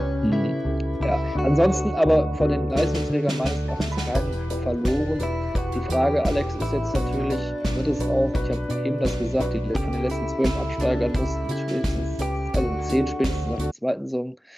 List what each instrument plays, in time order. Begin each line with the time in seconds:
Already playing: fingered electric bass C#2, felt piano C#3 C#4 G4 A4 B4
0.00 clean electric guitar C#4
0.30 fingered electric bass C#3, felt piano C#4 G4 A4, clean electric guitar E4
0.64 fingered electric bass C#2, felt piano C#4 G4 A4
1.00 fingered electric bass C#2, felt piano C#4 G4 A4, clean electric guitar E4
1.35 fingered electric bass D2, felt piano D3 D4 F#4 A4, clean electric guitar F#4
1.69 felt piano D4 F#4 A4
2.05 fingered electric bass D2, felt piano D4 F#4 B4
2.40 fingered electric bass D2, felt piano D4 F#4 A4
2.75 fingered electric bass D2, felt piano D4 F#4 A4, snare
2.93 snare
3.10 fingered electric bass D3
3.28 snare
3.44 fingered electric bass D2, felt piano D5 F#5, snare
3.68 felt piano A5
3.79 fingered electric bass D2, felt piano E5, snare
3.92 felt piano B5
3.97 felt piano F#5, snare
4.14 fingered electric bass E1, felt piano E3 E4 G4 B4, kick, closed hi-hat
4.32 closed hi-hat
4.49 felt piano E4 G4 B4, closed hi-hat
4.84 fingered electric bass E1, felt piano E4 G4 B4, kick, snare, closed hi-hat
4.88 clean electric guitar D4
5.18 fingered electric bass E1, felt piano E4 G4 B4, closed hi-hat
5.23 clean electric guitar E4
5.54 fingered electric bass E1, felt piano E4 G4 B4, kick, closed hi-hat
5.58 clean electric guitar F#4
5.72 closed hi-hat
5.89 fingered electric bass E2, felt piano E4 G4 A4, clean electric guitar G4, closed hi-hat
6.24 fingered electric bass E1, felt piano E4 G4 B4, kick, snare, closed hi-hat
6.59 fingered electric bass A1, felt piano E4 G4 B4, clean electric guitar E4, closed hi-hat
6.94 fingered electric bass B1, felt piano B2 D4 F#4 B4, clean electric guitar F#4, kick, closed hi-hat
7.12 closed hi-hat
7.29 felt piano D4 F#4 B4, clean electric guitar D4, closed hi-hat
7.64 fingered electric bass B1, felt piano D4 F#4 D5, kick, snare, closed hi-hat
7.99 fingered electric bass B1, felt piano D4 F#4 B4, closed hi-hat
8.34 fingered electric bass B1, felt piano D4 F#4 B4, kick, closed hi-hat
8.53 closed hi-hat
8.69 fingered electric bass B2, felt piano D4 F#4 D5, closed hi-hat
9.04 fingered electric bass B1, felt piano D4 F#4 B4, kick, snare, closed hi-hat
9.39 fingered electric bass B1, felt piano D4 F#4 B4, closed hi-hat
9.74 fingered electric bass C#2, felt piano C#3 C#4 G4 A4, clean electric guitar G4, kick, closed hi-hat
9.93 closed hi-hat
10.09 felt piano C#4 G4 A4, clean electric guitar E4, closed hi-hat
10.44 fingered electric bass C#2, felt piano C#4 G4 A4, clean electric guitar E4, kick, snare, closed hi-hat
10.78 fingered electric bass C#2, felt piano C#4 G4 A4, clean electric guitar D4, closed hi-hat
11.14 fingered electric bass C#2, felt piano C#4 G4 A4, clean electric guitar E4, kick, closed hi-hat
11.49 fingered electric bass C#3, felt piano C#4 G4 A4, clean electric guitar E4, closed hi-hat
11.67 snare
11.84 fingered electric bass C#2, felt piano C#4 G4 A4, kick, snare, closed hi-hat
12.18 fingered electric bass C#2, felt piano C#4 G4 B4, clean electric guitar G4, closed hi-hat
12.54 fingered electric bass D2, felt piano D3 D4 F#4 A4, kick, closed hi-hat
12.58 clean electric guitar F#4
12.89 felt piano D4 F#4 A4, closed hi-hat
13.24 fingered electric bass D2, felt piano D4 F#4 C5, kick, snare, closed hi-hat
13.58 fingered electric bass D2, felt piano D4 F#4 A4, closed hi-hat